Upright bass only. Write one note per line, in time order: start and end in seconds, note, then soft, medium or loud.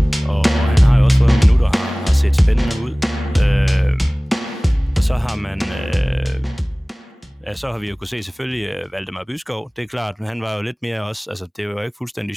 0.00 0.73 D2 loud
0.77 1.30 C2 medium
1.43 1.69 D2 medium
2.07 2.33 C#2 medium
2.39 3.31 D2 loud
3.35 3.88 C2 medium
4.00 4.26 D2 medium
4.64 4.91 C#2 medium
4.97 5.89 D2 loud
5.93 6.46 C2 medium
6.59 6.85 D2 medium
7.22 7.49 C#2 medium
7.55 8.47 D2 loud
8.51 9.04 C2 medium
9.16 9.42 D2 medium
9.80 10.06 C#2 medium